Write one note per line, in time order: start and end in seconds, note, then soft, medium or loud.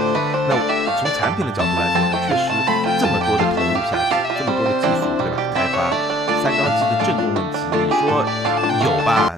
0.00 0.11 A2 medium
0.00 0.13 D3 medium
0.00 0.13 A3 medium
0.00 0.15 A3 medium
0.00 0.13 D4 medium
0.00 0.33 D4 medium
0.00 0.14 F4 medium
0.00 0.30 G4 medium
0.00 0.16 C5 medium
0.15 0.49 D3 loud
0.15 0.72 A3 medium
0.15 0.35 B4 medium
0.33 0.50 D4 medium
0.33 0.53 C5 medium
0.50 0.85 D3 medium
0.50 0.60 A3 medium
0.50 0.85 A3 medium
0.50 1.02 D4 medium
0.50 0.86 D4 medium
0.50 0.60 F4 medium
0.50 0.86 F4 medium
0.50 0.60 D5 medium
0.50 0.71 D5 medium
0.50 0.61 A5 loud
0.69 1.20 G4 medium
0.69 0.88 E5 medium
0.69 0.89 E5 medium
0.86 1.21 A2 medium
0.86 1.59 A3 medium
0.86 1.05 F5 medium
0.86 1.04 F5 medium
1.05 1.40 D4 medium
1.05 1.22 D5 medium
1.05 1.16 D5 medium
1.22 1.58 G2 medium
1.22 1.32 A3 medium
1.22 1.32 F4 medium
1.22 1.59 G4 medium
1.22 1.32 D5 loud
1.22 1.32 A5 loud
1.42 1.59 D4 medium
1.59 2.28 F2 medium
1.59 2.13 A3 medium
1.59 2.15 A5 medium
1.59 2.14 A5 loud
1.77 2.31 F4 medium
1.95 2.29 F3 medium
1.95 2.29 A3 medium
1.95 2.04 C4 medium
1.95 2.67 C4 medium
1.95 2.30 C4 medium
1.95 2.04 F4 medium
1.95 2.30 F4 medium
1.95 2.05 C5 medium
1.95 2.05 A5 loud
2.13 2.48 A3 medium
2.13 2.32 G5 medium
2.13 2.33 G5 medium
2.31 3.00 C3 medium
2.31 2.82 F4 medium
2.31 2.48 F5 medium
2.49 3.00 A3 medium
2.49 2.68 A5 medium
2.49 2.69 A5 medium
2.67 3.02 F3 medium
2.67 3.02 A3 medium
2.67 2.76 C4 medium
2.67 4.07 C4 medium
2.67 3.02 C4 medium
2.67 2.76 F4 medium
2.67 3.03 F4 medium
2.67 2.76 C5 loud
2.67 2.77 A5 loud
2.67 2.85 B5 medium
2.67 2.85 B5 loud
2.86 3.02 F4 medium
2.86 3.04 G5 medium
2.86 3.07 G5 loud
3.03 3.72 F2 loud
3.03 3.38 F4 medium
3.03 3.21 A5 medium
3.03 3.23 A5 loud
3.21 3.72 G4 medium
3.21 3.40 G5 medium
3.39 3.57 F3 medium
3.39 3.57 A3 medium
3.39 3.48 C4 medium
3.39 3.57 C4 medium
3.39 3.49 F4 medium
3.39 3.90 F4 medium
3.39 3.54 F4 medium
3.39 3.49 C5 medium
3.39 3.57 F5 medium
3.39 3.49 A5 loud
3.56 4.08 A3 medium
3.56 3.75 C4 medium
3.56 3.74 F4 medium
3.56 3.77 E5 medium
3.75 4.10 A2 medium
3.75 4.10 G4 medium
3.75 3.93 F5 medium
3.93 4.29 F4 medium
3.93 4.13 G5 loud
4.11 4.46 B2 medium
4.11 4.20 C4 medium
4.11 4.21 F4 medium
4.11 4.48 G4 medium
4.11 4.21 C5 medium
4.11 4.26 F5 medium
4.11 4.25 F5 medium
4.11 4.21 A5 loud
4.23 4.38 E5 medium
4.23 4.37 E5 medium
4.30 4.48 F4 medium
4.36 4.49 D5 medium
4.47 5.16 C3 loud
4.47 4.98 G3 medium
4.47 5.20 C5 medium
4.66 5.16 C4 medium
4.83 5.01 E3 medium
4.83 5.01 G3 medium
4.83 4.92 C4 medium
4.83 5.01 D4 medium
4.83 5.58 D4 medium
4.83 4.93 E4 medium
4.83 5.00 E4 medium
4.83 4.93 D5 medium
4.83 4.93 G5 loud
5.01 5.53 D3 medium
5.01 5.20 D4 soft
5.01 5.19 E4 medium
5.19 5.54 B2 medium
5.19 5.71 G3 medium
5.38 5.88 G4 medium
5.55 5.90 C3 medium
5.55 5.92 C4 medium
5.55 5.65 C4 medium
5.55 5.65 E4 loud
5.55 5.65 D5 medium
5.55 5.75 E5 medium
5.55 5.66 G5 medium
5.73 6.09 D4 medium
5.73 5.93 C#5 medium
5.73 5.94 C#5 medium
5.91 6.27 D3 loud
5.91 6.43 A3 medium
5.91 6.44 D5 medium
5.91 6.47 D5 medium
6.10 6.27 D4 soft
6.28 6.62 D3 medium
6.28 6.37 A3 medium
6.28 6.63 A3 medium
6.28 6.62 D4 medium
6.28 6.63 D4 medium
6.28 6.37 F4 medium
6.28 6.63 F4 medium
6.28 6.38 D5 loud
6.28 6.38 A5 loud
6.45 6.80 A3 medium
6.45 6.64 E5 medium
6.45 6.68 E5 loud
6.63 7.33 A2 medium
6.63 6.99 D4 medium
6.63 7.18 F5 medium
6.63 7.20 F5 medium
6.82 7.33 A3 medium
6.99 7.18 D3 medium
6.99 7.09 A3 medium
6.99 7.18 A3 medium
6.99 7.17 D4 medium
6.99 7.18 D4 medium
6.99 7.09 F4 medium
6.99 7.17 F4 medium
6.99 7.10 D5 medium
6.99 7.10 A5 loud
7.18 7.37 D4 medium
7.18 7.37 D4 soft
7.18 7.36 F4 medium
7.36 7.72 D3 loud
7.36 7.72 A3 medium
7.54 8.08 D4 medium
7.72 7.90 D3 medium
7.72 8.30 A3 medium
7.72 7.82 A3 medium
7.72 7.91 A3 medium
7.72 7.91 D4 medium
7.72 7.82 F4 medium
7.72 7.91 F4 medium
7.72 7.82 D5 medium
7.72 7.82 A5 medium
7.91 8.09 D4 medium
7.91 8.09 F4 medium
7.91 8.26 G4 medium
7.91 8.09 G#4 medium
8.07 8.78 A2 medium
8.07 8.45 D4 medium
8.07 8.24 A4 medium
8.07 8.26 A4 medium
8.25 8.78 G4 medium
8.25 8.47 D5 medium
8.25 8.46 D5 medium
8.45 8.63 D3 medium
8.45 8.54 A3 medium
8.45 8.63 A3 medium
8.45 8.63 D4 medium
8.45 8.54 F4 medium
8.45 8.61 F4 medium
8.45 8.54 D5 medium
8.45 8.59 F5 medium
8.45 8.55 A5 loud
8.57 8.71 A5 medium
8.57 8.72 A5 medium
8.62 8.99 D4 medium
8.62 8.81 D4 medium
8.62 8.80 F4 medium
8.69 8.84 G5 medium
8.81 9.15 D3 loud
8.81 9.28 A3 medium
8.81 9.00 F5 medium
8.81 9.03 F5 medium
8.98 9.28 D4 medium
8.98 9.18 A5 medium
8.98 9.20 A5 medium
9.16 9.28 D3 medium
9.16 9.26 A3 medium
9.16 9.28 A3 medium
9.16 9.28 D4 medium
9.16 9.26 F4 medium
9.16 9.28 F4 medium
9.16 9.28 G4 medium
9.16 9.27 D5 loud
9.16 9.27 A5 loud
9.16 9.28 C6 medium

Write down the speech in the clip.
那从产品的角度来说呢，确实这么多的投入下去，这么多的技术，对吧？开发三缸机的震动问题，你说有吧？